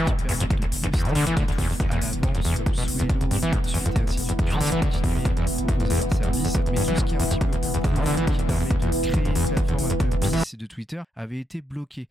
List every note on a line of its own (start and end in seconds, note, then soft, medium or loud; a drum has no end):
0.00 10.44 E3 medium
0.00 10.44 B3 medium
0.07 0.14 F2 medium
0.07 kick loud
0.07 closed hi-hat medium
0.19 0.28 E1 medium
0.19 closed hi-hat medium
0.29 0.40 E1 medium
0.29 0.33 E2 medium
0.29 open hi-hat loud
0.40 0.50 E1 medium
0.40 0.44 F2 loud
0.40 closed hi-hat medium
0.50 0.54 E2 medium
0.50 kick loud
0.50 closed hi-hat medium
0.62 0.71 E1 medium
0.62 0.65 D2 medium
0.62 closed hi-hat medium
0.72 0.83 E1 loud
0.72 open hi-hat loud
0.83 0.93 E1 medium
0.83 0.87 E2 medium
0.83 closed hi-hat medium
0.94 1.07 E2 medium
0.94 kick loud
0.94 closed hi-hat medium
1.05 1.15 E1 medium
1.05 1.13 E3 medium
1.05 closed hi-hat medium
1.15 1.26 E1 medium
1.15 1.25 D3 loud
1.15 open hi-hat loud
1.27 1.37 E1 medium
1.27 1.35 E3 medium
1.27 closed hi-hat medium
1.37 1.43 D3 loud
1.37 kick loud
1.37 closed hi-hat medium
1.48 1.58 E1 medium
1.48 1.52 D2 medium
1.48 closed hi-hat medium
1.58 1.69 E1 loud
1.58 1.68 E2 loud
1.58 kick medium
1.58 open hi-hat loud
1.70 1.80 E1 medium
1.70 1.73 E2 medium
1.70 open hi-hat medium
1.80 1.86 E2 medium
1.80 kick loud
1.80 closed hi-hat medium
1.91 2.01 E1 medium
1.91 2.00 E2 medium
1.91 closed hi-hat medium
2.02 2.12 E1 loud
2.02 open hi-hat loud
2.13 2.23 E1 medium
2.13 closed hi-hat medium
2.23 2.29 E2 loud
2.23 kick loud
2.23 closed hi-hat medium
2.35 2.44 E1 medium
2.35 2.40 F2 medium
2.35 closed hi-hat medium
2.45 2.56 E1 loud
2.45 2.54 E2 loud
2.45 open hi-hat loud
2.56 2.66 E1 medium
2.56 closed hi-hat medium
2.66 2.70 E2 medium
2.66 kick loud
2.66 closed hi-hat medium
2.78 2.87 E1 medium
2.78 2.83 B2 medium
2.78 closed hi-hat medium
2.88 2.99 E1 medium
2.88 open hi-hat loud
2.99 3.09 E1 medium
2.99 3.03 E2 medium
2.99 closed hi-hat medium
3.09 3.13 E2 medium
3.09 kick loud
3.09 closed hi-hat medium
3.21 3.30 E1 medium
3.21 3.24 D2 medium
3.21 closed hi-hat medium
3.31 3.42 E1 loud
3.31 3.37 G2 medium
3.31 open hi-hat loud
3.42 3.52 E1 medium
3.42 3.54 E3 medium
3.42 closed hi-hat soft
3.53 3.59 F2 medium
3.53 kick loud
3.53 closed hi-hat medium
3.64 3.74 E1 medium
3.64 closed hi-hat medium
3.74 3.85 E1 loud
3.74 3.78 E2 medium
3.74 open hi-hat loud
3.86 3.96 E1 medium
3.86 3.89 F2 loud
3.86 closed hi-hat medium
3.96 4.00 E2 medium
3.96 kick loud
3.96 closed hi-hat medium
4.07 4.17 E1 medium
4.07 4.11 D2 medium
4.07 closed hi-hat medium
4.17 4.28 E1 loud
4.17 open hi-hat loud
4.29 4.39 E1 medium
4.29 4.32 E2 medium
4.29 closed hi-hat medium
4.39 4.52 E2 loud
4.39 kick loud
4.39 closed hi-hat medium
4.50 4.60 E1 medium
4.50 4.59 E3 medium
4.50 closed hi-hat medium
4.61 4.71 E1 medium
4.61 4.70 D3 loud
4.61 open hi-hat loud
4.72 4.82 E1 medium
4.72 4.80 E3 medium
4.72 closed hi-hat medium
4.82 4.88 D3 loud
4.82 kick loud
4.82 closed hi-hat medium
4.94 5.03 E1 medium
4.94 4.97 D2 medium
4.94 closed hi-hat medium
5.04 5.15 E1 loud
5.04 5.13 E2 loud
5.04 kick medium
5.04 open hi-hat loud
5.15 5.25 E1 medium
5.15 5.18 E2 medium
5.15 open hi-hat medium
5.25 5.32 E2 medium
5.25 kick loud
5.25 closed hi-hat medium
5.37 5.46 E1 medium
5.37 5.45 E2 medium
5.37 closed hi-hat medium
5.47 5.58 E1 loud
5.47 open hi-hat loud
5.58 5.68 E1 medium
5.58 closed hi-hat medium
5.68 5.75 E2 loud
5.68 kick loud
5.68 closed hi-hat medium
5.80 5.89 E1 medium
5.80 5.85 F2 medium
5.80 closed hi-hat soft
5.90 6.01 E1 medium
5.90 5.99 E2 loud
5.90 open hi-hat loud
6.01 6.11 E1 medium
6.01 closed hi-hat medium
6.12 6.15 E2 medium
6.12 kick loud
6.12 closed hi-hat medium
6.23 6.33 E1 medium
6.23 6.29 E2 medium
6.23 closed hi-hat medium
6.33 6.44 E1 loud
6.33 open hi-hat loud
6.45 6.55 E1 medium
6.45 6.48 E2 medium
6.45 closed hi-hat medium
6.55 6.59 E2 medium
6.55 kick loud
6.55 closed hi-hat medium
6.66 6.76 E1 medium
6.66 6.70 D2 medium
6.66 closed hi-hat medium
6.76 6.87 E1 loud
6.76 6.83 G2 medium
6.76 open hi-hat loud
6.88 6.98 E1 medium
6.88 7.00 E3 medium
6.88 closed hi-hat soft
6.98 7.04 F2 medium
6.98 kick loud
6.98 closed hi-hat medium
7.09 7.19 E1 medium
7.09 closed hi-hat soft
7.20 7.30 E1 loud
7.20 7.23 E2 medium
7.20 open hi-hat loud
7.31 7.41 E1 medium
7.31 7.34 F2 loud
7.31 closed hi-hat medium
7.41 7.45 E2 medium
7.41 kick loud
7.41 closed hi-hat medium
7.53 7.62 E1 medium
7.53 7.56 D2 medium
7.53 closed hi-hat medium
7.63 7.74 E1 loud
7.63 open hi-hat loud
7.74 7.84 E1 medium
7.74 7.77 E2 medium
7.74 closed hi-hat soft
7.84 7.97 E2 loud
7.84 kick loud
7.84 closed hi-hat medium
7.96 8.05 E1 medium
7.96 8.04 E3 medium
7.96 closed hi-hat medium
8.06 8.17 E1 loud
8.06 8.15 D3 loud
8.06 open hi-hat loud
8.17 8.27 E1 medium
8.17 8.26 E3 medium
8.17 closed hi-hat soft
8.27 8.34 D3 loud
8.27 kick loud
8.27 closed hi-hat medium
8.39 8.48 E1 medium
8.39 8.42 D2 medium
8.39 closed hi-hat soft
8.49 8.60 E1 loud
8.49 8.58 E2 loud
8.49 kick medium
8.49 open hi-hat loud
8.60 8.70 E1 medium
8.60 8.64 E2 medium
8.60 open hi-hat medium
8.71 8.77 E2 medium
8.71 kick loud
8.71 closed hi-hat medium
8.82 8.92 E1 medium
8.82 8.90 E2 medium
8.82 closed hi-hat medium
8.92 9.03 E1 loud
8.92 open hi-hat loud
9.04 9.14 E1 medium
9.04 closed hi-hat medium
9.14 9.20 E2 loud
9.14 kick loud
9.14 closed hi-hat medium
9.25 9.35 E1 medium
9.25 9.31 F2 medium
9.25 closed hi-hat soft
9.35 9.46 E1 loud
9.35 9.45 E2 loud
9.35 open hi-hat loud
9.47 9.57 E1 medium
9.47 closed hi-hat soft
9.57 9.61 E2 medium
9.57 kick loud
9.57 closed hi-hat medium
9.68 9.78 E1 medium
9.68 9.74 E2 medium
9.68 closed hi-hat medium
9.78 9.89 E1 loud
9.78 open hi-hat loud
9.90 10.00 E1 medium
9.90 9.93 E2 medium
9.90 closed hi-hat medium
10.00 10.04 E2 medium
10.00 kick loud
10.00 closed hi-hat medium
10.12 10.21 E1 medium
10.12 10.15 D2 medium
10.12 closed hi-hat medium
10.22 10.32 E1 loud
10.22 10.28 G2 medium
10.22 open hi-hat loud
10.33 10.43 E1 medium
10.33 10.44 E3 medium
10.33 closed hi-hat soft